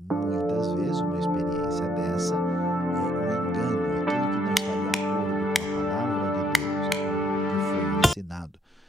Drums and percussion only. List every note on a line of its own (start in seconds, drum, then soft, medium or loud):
4.57 finger snap loud
4.94 finger snap medium
5.56 finger snap loud
6.55 finger snap loud
6.92 finger snap medium
8.04 kick loud
8.04 closed hi-hat medium
8.04 crash loud
8.04 shaker medium